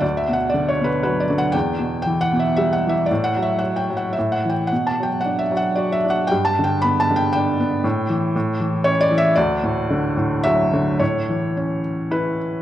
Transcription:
X:1
M:3/4
L:1/8
Q:1/4=114
K:D
V:1 name="Felt piano"
(3d e f (3d c B (3B d f | g2 (3g f e (3e f e | (3d f e (3f g f (3e f g | (3f a g (3f e f (3d e f |
(3g a g (3b a g g2- | g4 (3c d e | d4 e2 | [K:A] c3 z B2 |]
V:2 name="Felt piano" clef=bass
D,, B,, D, B,, F, D, | E,, B,, E, B,, G, E, | A,, F, F F, A,, E, | B,, F, D F, F D |
G,, D, B, D, D B, | A,, E, A,, E, C E, | D,, A,, D, A,, F, D, | [K:A] A,, E, C2 E2 |]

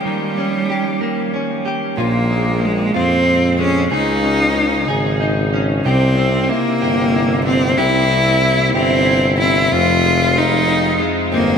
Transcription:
X:1
M:6/8
L:1/8
Q:3/8=62
K:Fm
V:1 name="Clean electric guitar"
[E,B,DG] D G B, D G | [B,,F] A,2 F2 A, | [D,A] D E A E D | [C,G] C =E G E C |
[C,G] C =E G E C | F,, A, F C A, C |]
V:2 name="Cello"
G,4 z2 | B,2 A, C2 D | E4 z2 | C2 B,3 C |
=E3 C2 E | F2 E2 z B, |]
V:3 name="Tuba" clef=bass
z6 | B,,,3 F,,3 | D,,3 A,,,3 | C,,2 z G,,,3 |
C,,3 G,,,3 | F,,,4 z G,,, |]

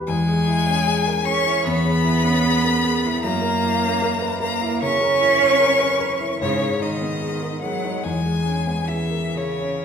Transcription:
X:1
M:4/4
L:1/16
Q:1/4=75
K:C#dor
V:1 name="Violin"
g6 c'2 b8 | a6 a2 c'8 | c2 d4 f2 g4 e2 c2 |]
V:2 name="Grand piano"
E,, G E C G A G E E,, G E C G A G E | F,, A E C A B A E C, A E C A B A E | G,, G D B, G A G D E,, G C B, G A G C |]
V:3 name="Cello" clef=bass
G,6 C2 B,8 | A,6 A,2 C8 | C,2 D,4 F,2 G,4 E,2 C,2 |]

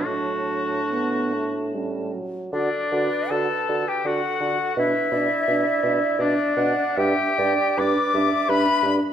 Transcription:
X:1
M:3/4
L:1/16
Q:1/4=79
K:D
V:1 name="Flute"
a8- a2 z2 | d4 a3 g f4 | e8 d4 | g4 d'4 b3 z |]
V:2 name="Clarinet"
D8 C2 z2 | A2 B6 A4 | B2 d6 e2 f2 | e2 d2 B2 e4 z2 |]
V:3 name="Oboe"
F8 z4 | D4 A3 G F4 | E8 D4 | G4 d4 B3 z |]
V:4 name="French horn"
F,4 B,2 A,2 G,2 F,2 | F2 F2 F2 F2 F2 F2 | D2 D2 D2 D2 D2 D2 | D2 D2 D2 D2 D2 D2 |]
V:5 name="Bassoon" clef=bass
A,,8- A,,2 z2 | D,2 D,2 D,2 D,2 D,2 D,2 | B,,2 B,,2 B,,2 B,,2 B,,2 B,,2 | G,,2 G,,2 G,,2 G,,2 G,,2 G,,2 |]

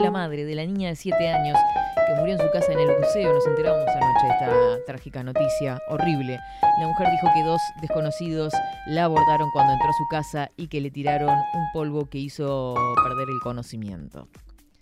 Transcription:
X:1
M:4/4
L:1/8
Q:1/4=142
K:G#m
V:1 name="Grand piano"
z4 z e f g | =g e d =d (3c B c ^d B | A d (3f a g f [AB] z2 | z d3 =g3 ^g- |
g f g2 z d3 | =g3 a2 ^g a2 | z4 f g2 z | z4 c' d'2 z |]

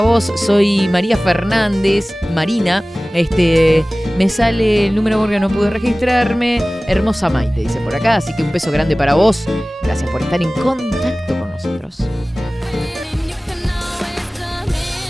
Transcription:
X:1
M:3/4
L:1/16
Q:"Swing" 1/4=166
K:Bb
V:1 name="Steel-string acoustic guitar"
A2 c6 A4 | d4 c2 B4 d2- | d8- d2 z2 | A2 c4 B4 _A2- |
_A2 z8 z2 | z4 B2 d4 z2 | e2 e8 z2 | B2 d4 f4 =e2- |
=e2 z8 z2 | A2 c2 d2 c2 c2 d2 | e8 z4 | z4 B6 d2 |]
V:2 name="Violin"
z12 | z12 | z2 G2 F4 A4 | z12 |
z2 F2 D2 F2 G2 _A2 | G3 z8 z | z12 | z12 |
z2 _G2 =G2 A2 ^c3 z | z12 | z12 | z12 |]
V:3 name="Steel-string acoustic guitar"
[F,CEA]2 z2 [F,CEA] z3 [F,CEA] z3 | [D,F,B,DA]2 z2 [D,F,B,DA] z3 [D,F,B,DA] z3 | [D,F,B,DA]2 z2 [D,F,B,DA] z3 [D,F,B,DA] z3 | [D,F,B,DA]2 z2 [D,F,B,DA] z3 [D,F,B,DA] z3 |
[D,F,B,D_A]2 z2 [D,F,B,DA] z3 [D,F,B,DA] z3 | [E,G,B,DG]2 z2 [E,G,B,DG] z3 [E,G,B,DG] z3 | [F,CEA]2 z2 [F,CEA] z3 [F,CEA] z3 | [D,F,B,DA]2 z2 [D,F,B,DA] z3 [D,F,B,DA] z3 |
[=E,G,^C=EA]2 z2 [E,G,CEA] z3 [E,G,CEA] z3 | [D,F,CDA]2 z2 [D,F,CDA] z3 [D,F,CDA] z3 | [F,CEA]2 z2 [F,CEA] z3 [F,CEA] z3 | [D,F,B,DA]2 z2 [D,F,B,DA] z3 [D,F,B,DA] z3 |]
V:4 name="Upright bass" clef=bass
F,,12 | B,,,12 | F,,12 | B,,,12 |
B,,,12 | E,,12 | F,,4 D,,4 C,,4 | B,,,12 |
A,,,12 | D,,12 | F,,12 | B,,,12 |]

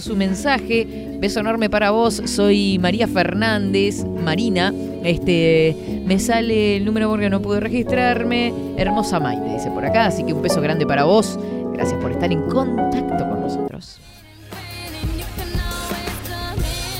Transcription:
X:1
M:3/4
L:1/16
Q:1/4=93
K:F#m
V:1 name="Upright piano"
z12 | z12 | z12 | z12 |
c6 g2 f4 | e4 d6 z2 | B6 f2 ^e4 |]
V:2 name="Upright piano"
C,, A, C F C, A, C F C, A, C F | C,, B, D ^E G,, B, D E G,, B, D E | F,, A, C F C, A, C F C, A, C F | C,, G, B, ^E G,, G, B, E G,, G, B, E |
F,, A, C F C, A, C F C, A, C F | F,, G, B, G F, G, B, G F, G, B, G | ^E,, G, C G ^E, G, C G E, G, C G |]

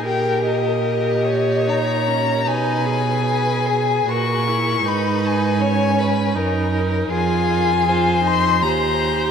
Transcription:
X:1
M:3/4
L:1/8
Q:1/4=78
K:G#m
V:1 name="Violin"
=g d3 a2 | g4 c'2 | b g3 z2 | [K:Fm] a3 c' b2 |]
V:2 name="Violin"
A2 A c3 | B2 B G A2 | B2 c B A2 | [K:Fm] A2 c2 c2 |]
V:3 name="Viola"
=G2 G2 D C | D G3 F E | D2 C2 D D | [K:Fm] F2 F E G2 |]
V:4 name="Cello" clef=bass
A,,6 | B,,4 A,,2 | G,,4 F,,2 | [K:Fm] F,,4 E,,2 |]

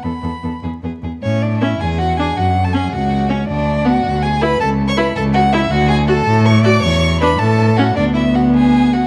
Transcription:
X:1
M:6/8
L:1/16
Q:3/8=106
K:A
V:1 name="Violin"
b6 z6 | c2 d2 e2 g2 f2 g2 | f3 a g2 f4 c2 | d4 f4 g2 b2 |
a3 c' b2 a2 f2 e2 | f2 g2 a4 c'2 d'2 | c'4 b2 a4 f2 | d2 e2 f2 g4 f2 |]
V:2 name="Violin"
A2 A2 A2 G2 G2 G2 | C2 D2 E2 G2 F2 G2 | F3 A G2 F4 C2 | D4 F4 G2 B2 |
A3 c B2 A2 F2 E2 | F2 G2 A4 c2 d2 | c4 B2 A4 F2 | D2 E2 F2 G4 F2 |]
V:3 name="Viola"
B,2 B,2 B,2 B,2 B,2 B,2 | z4 C z4 z D z | z4 C z4 z C z | z4 B, z4 z E z |
z4 E z4 z E z | z4 F z4 z F z | z4 D z4 z C z | B,12 |]
V:4 name="Cello" clef=bass
E,,2 E,,2 E,,2 E,,2 E,,2 E,,2 | A,,6 E,,6 | F,,6 C,,6 | D,,6 D,,6 |
C,,6 C,,6 | D,,6 A,,6 | E,,6 A,,6 | D,,12 |]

